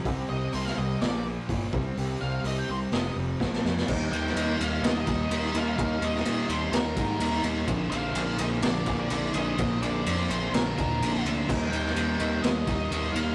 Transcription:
<<
  \new Staff \with { instrumentName = "Lead electric guitar" } { \time 4/4 \key c \minor \tempo 4 = 126 r8 ees''8 c''16 f''16 ees''8 d''8 r4. | r8 f''8 ees''16 g''16 c''8 ees''8 r4. | \key ees \major r8 g''4 f''8 ees''8. ees''8. f''8~ | f''8 ees''4 c''8 bes'4. r8 |
r8 f''4 ees''8 d''8. d''8. ees''8~ | ees''8 d''4 c''8 bes'4. r8 | r8 g''4. ees''8. ees''8. f''8 | }
  \new Staff \with { instrumentName = "Distorted electric guitar" } { \time 4/4 \key c \minor r1 | r1 | \key ees \major <ees bes ees'>2~ <ees bes ees'>8 <ees bes ees'>8 <ees bes ees'>4 | <ees bes ees'>2~ <ees bes ees'>8 <ees bes ees'>8 <ees bes ees'>4 |
<bes, f bes>2~ <bes, f bes>8 <bes, f bes>8 <bes, f bes>4 | <bes, f bes>2~ <bes, f bes>8 <bes, f bes>8 <bes, f bes>4 | <ees bes ees'>2~ <ees bes ees'>8 <ees bes ees'>8 <ees bes ees'>4 | }
  \new Staff \with { instrumentName = "Distorted electric guitar" } { \clef bass \time 4/4 \key c \minor <c g c'>8 <c g c'>8 <c g c'>8 <c g c'>8 <bes, f bes>8 <bes, f bes>8 <bes, f bes>8 <c g c'>8 | <c g c'>8 <c g c'>8 <c g c'>8 <c g c'>8 <f, c f>8 <f, c f>8 <bes, f bes>8 <bes, f bes>8 | \key ees \major <ees g bes ees'>8 <g bes ees'>8 <ees g bes ees'>4 <ees g bes ees'>8 <g bes ees'>8 <ees g bes ees'>8 <g bes ees'>8 | <ees g bes ees'>8 <g bes ees'>8 <ees g bes ees'>4 <ees g bes ees'>8 <g bes ees'>8 <ees g bes ees'>8 <g bes ees'>8 |
<bes, d f bes d'>8 <f bes d'>8 <d f bes d'>4 <bes, d f bes d'>8 <f bes d'>8 <d f bes d'>8 <f bes d'>8 | <bes, d f bes d'>8 <f bes d'>8 <d f bes d'>4 <bes, d f bes d'>8 <f bes d'>8 <d f bes d'>8 <f bes d'>8 | <ees g bes ees'>8 <g bes ees'>8 <ees g bes ees'>4 <ees g bes ees'>8 <g bes ees'>8 <ees g bes ees'>8 <g bes ees'>8 | }
  \new Staff \with { instrumentName = "Overdriven electric guitar" } { \clef bass \time 4/4 \key c \minor <c g c'>8 <c g c'>8 <c g c'>8 <c g c'>8 <bes, f bes>8 <bes, f bes>8 <bes, f bes>8 <c g c'>8 | <c g c'>8 <c g c'>8 <c g c'>8 <c g c'>8 <f, c f>8 <f, c f>8 <bes, f bes>8 <bes, f bes>8 | \key ees \major <ees g bes ees'>8 <g bes ees'>8 <ees g bes ees'>4. <g bes ees'>8 <ees g bes ees'>8 <g bes ees'>8 | <ees g bes ees'>8 <g bes ees'>8 <ees g bes ees'>4. <g bes ees'>8 <ees g bes ees'>8 <g bes ees'>8 |
<bes, d f bes d'>8 <f bes d'>8 <d f bes d'>4. <f bes d'>8 <bes, d f bes d'>8 <f bes d'>8 | <bes, d f bes d'>8 <f bes d'>8 <d f bes d'>4. <f bes d'>8 <bes, d f bes d'>8 <f bes d'>8 | <ees g bes ees'>8 <g bes ees'>8 <ees g bes ees'>4. <g bes ees'>8 <ees g bes ees'>8 <g bes ees'>8 | }
  \new Staff \with { instrumentName = "Fingered electric bass" } { \clef bass \time 4/4 \key c \minor c,8 c,8 c,8 c,8 bes,,4 g,,8 c,8 | c,8 c,8 c,8 c,8 f,,8 f,,8 bes,,8 f,8 | \key ees \major ees,8 ees,8 ees,8 ees,8 ees,8 ees,8 ees,8 ees,8 | ees,8 ees,8 bes,8 ees,8 ees,8 aes,8 ees,8 ees,8 |
bes,,8 bes,,8 bes,,8 bes,,8 bes,,8 bes,,8 bes,,8 bes,,8 | bes,,8 bes,,8 f,8 bes,,8 bes,,8 ees,8 bes,,8 d,8 | ees,8 ees,8 ees,8 ees,8 ees,8 ees,8 ees,8 ees,8 | }
  \new DrumStaff \with { instrumentName = "Drums" } \drummode { \time 4/4 <hho bd>4 hho16 sn8. <hho sn>4 <hho bd>8 bd8 | hho4 hho4 <hho sn>4 <bd sn>16 sn16 sn16 sn16 | <cymc bd>8 cymr16 sn16 cymr8 cymr8 <cymr sn>8 <bd cymr>8 cymr8 cymr8 | <bd cymr>8 cymr16 sn16 cymr8 cymr8 <cymr sn>8 <bd cymr>8 cymr8 cymr8 |
<bd cymr>8 cymr8 cymr8 cymr8 <cymr sn>8 <bd cymr>8 cymr8 cymr8 | <bd cymr>8 cymr8 cymr8 cymr8 <cymr sn>8 <bd cymr>8 cymr8 cymr8 | <cymc bd>8 cymr16 sn16 cymr8 cymr8 <cymr sn>8 <bd cymr>8 cymr8 cymr8 | }
>>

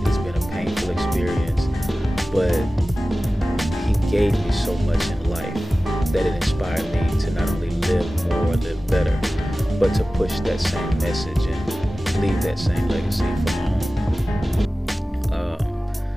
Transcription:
<<
  \new Staff \with { instrumentName = "Tine electric piano" } { \time 4/4 \key f \minor \tempo 4 = 98 <aes ees' g'>16 r16 f16 <aes ees' g'>16 r8 <aes ees' g'>16 r16 <ees' g'>16 f16 <ees' g'>16 r16 <ees' g'>16 f16 <ees' g'>16 r16 | <bes c' f'>16 r16 <aes, ees>16 <bes c' f'>16 r8 <bes c' f'>16 r16 <c' f'>16 <aes, ees>16 <c' f'>16 r16 <aes, ees>16 r16 <bes c' f'>16 <c' f'>16 | <aes ees' g'>16 r16 f16 <aes ees' g'>16 r8 <aes ees' g'>16 r16 <ees' g'>16 f16 <ees' g'>16 r16 f16 r16 <aes ees' g'>16 ees'16 | <aes ees' g'>16 r16 f16 <aes ees' g'>16 r8 <aes ees' g'>16 r16 <ees' g'>16 f16 <ees' g'>16 r16 <ees' g'>16 f16 <ees' g'>16 r16 |
<aes ees' g'>16 r16 f16 <aes ees' g'>16 r8 <aes ees' g'>16 r16 <ees' g'>16 f16 <ees' g'>16 r16 <ees' g'>16 f16 <ees' g'>16 r16 | <bes c' f'>16 r16 <aes, ees>16 <bes c' f'>16 r8 <bes c' f'>16 r16 <c' f'>16 <aes, ees>16 <c' f'>16 r16 <c' f'>16 <aes, ees>16 <c' f'>16 r16 | }
  \new Staff \with { instrumentName = "Hollow-body jazz guitar" } { \time 4/4 \key f \minor <ees aes c' g'>16 r8 <ees aes c' g'>16 r8 <ees aes c' g'>16 r16 <ees aes c' g'>16 r8 <ees aes c' g'>16 r16 <ees aes c' g'>16 r8 | <f c' ees' aes'>16 r8 <f c' ees' aes'>16 r8 <f c' ees' aes'>16 r16 <f c' ees' aes'>16 r8 <f c' ees' aes'>16 r16 <f c' ees' aes'>16 r8 | <ees aes c' g'>16 r8 <ees aes c' g'>16 r8 <ees aes c' g'>16 r16 <ees aes c' g'>16 r8 <ees aes c' g'>16 r16 <ees aes c' g'>16 r8 | <ees aes c' g'>16 r8 <ees aes c' g'>16 r8 <ees aes c' g'>16 r8. <ees aes c' g'>16 <ees aes c' g'>16 r16 <ees aes c' g'>16 r8 |
<ees aes c' g'>16 r8 <ees aes c' g'>16 r8 <ees aes c' g'>16 r16 <ees aes c' g'>16 r8 <ees aes c' g'>16 r8. <ees aes c' g'>16 | <f c' ees' aes'>16 r8 <f c' ees' aes'>16 r8 <f c' ees' aes'>16 r16 <f c' ees' aes'>16 r8 <f c' ees' aes'>16 r16 <f c' ees' aes'>16 r8 | }
  \new Staff \with { instrumentName = "Clean electric guitar" } { \clef bass \time 4/4 \key f \minor aes16 r16 f16 r16 aes16 r8 bes16 r8 c'16 r8 aes16 r16 aes16 | aes16 r16 f16 r16 aes16 r8 bes16 r8 c'16 r8 aes16 r16 aes16 | aes16 r16 f16 r16 aes16 r8 bes16 r8 c'16 r8 aes16 r16 aes16 | aes16 r16 f16 r16 aes16 r8 bes16 r8 c'16 r8 aes16 r16 aes16 |
aes16 r16 f16 r16 aes16 r8 bes16 r8 c'16 r8 aes16 r16 aes16 | aes16 r16 f16 r16 aes16 r8 bes16 r8 c'16 r8 aes16 r16 aes16 | }
  \new Staff \with { instrumentName = "Picked electric bass" } { \clef bass \time 4/4 \key f \minor f,,8. r8 f,16 r16 ees,16 r8 c,8 r16 aes,,16 f,,16 g,,16 | aes,,8. r8 aes,16 r16 ees,16 r8 aes,,8 r16 bes,,16 r16 g,,16 | f,,8. r8 f,16 r16 ees,16 r8 c,8 r16 aes,,16 f,,16 g,,16 | f,,16 r8 f,16 r16 f,16 r16 c,16 r8 ees,8 r16 c,16 r16 g,,16 |
f,,8. r8 f,16 r16 ees,16 r8 c,8 r16 aes,,16 f,,16 g,,16 | aes,,8. r8 aes,16 r16 ees,16 r16 aes,16 r16 aes,16 r16 aes,,16 c,16 aes,,16 | }
  \new DrumStaff \with { instrumentName = "Drums" } \drummode { \time 4/4 <hh bd>8 <hh bd>16 hh16 sn16 hh16 <hh sn>16 <hh bd>16 hh8 <hh bd>16 hh16 sn16 <hh bd sn>16 hh16 hh16 | <hh bd>8 hh16 hh16 sn16 hh16 <hh bd>16 hh16 hh16 <hh bd>16 hh16 <hh bd>16 sn16 <bd sn>16 hho16 hh16 | <hh bd>8 <hh bd>16 hh16 sn16 hh16 <hh sn>16 <hh bd>16 hh8 <hh bd>16 <hh sn>16 sn16 <bd sn>16 hh16 hh16 | <hh bd>16 hh16 hh16 hh16 sn8 <hh bd>16 hh16 hh8 hh16 <hh bd>16 sn16 <hh bd sn>16 hh16 hh16 |
<hh bd>8 <hh bd>16 hh16 sn8 <hh sn>16 <hh bd>16 hh16 hh16 <hh bd>16 <hh sn>16 sn16 <hh bd sn>16 hh16 hh16 | <hh bd>8 hh16 hh16 sn8 <hh bd>16 hh16 hh16 <hh bd>16 hh16 <hh bd sn>16 sn8 sn16 sn16 | }
>>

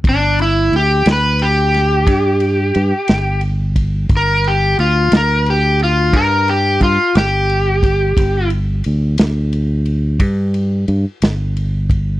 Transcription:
<<
  \new Staff \with { instrumentName = "Electric slide guitar" } { \time 12/8 \key c \major \tempo 4. = 59 d'8 e'8 g'8 b'8 g'2. r4 | bes'8 g'8 f'8 bes'8 g'8 f'8 bes'8 g'8 f'8 g'4.~ | g'8 r1 r4. | }
  \new Staff \with { instrumentName = "Fingered electric bass" } { \clef bass \time 12/8 \key c \major g,,4 d,8 d,4. g,4 g,16 r16 g,,4. | g,,4 d,8 d,4. g,4 g,16 r16 g,,4. | g,,4 d,8 d,4. g,4 g,16 r16 g,,4. | }
  \new DrumStaff \with { instrumentName = "Drums" } \drummode { \time 12/8 <bd cymr>8 cymr8 cymr8 <cymr sn>8 cymr8 <cymr sn>8 <bd cymr>8 cymr8 cymr8 <cymr sn>8 cymr8 <bd cymr>8 | <bd cymr>8 cymr8 cymr8 <cymr sn>8 cymr8 cymr8 <bd cymr>8 cymr8 <bd cymr>8 <cymr sn>8 cymr8 <bd cymr>8 | <bd cymr>8 cymr8 cymr8 <cymr sn>8 cymr8 cymr8 <bd cymr>8 cymr8 cymr8 <cymr sn>8 cymr8 <bd cymr>8 | }
>>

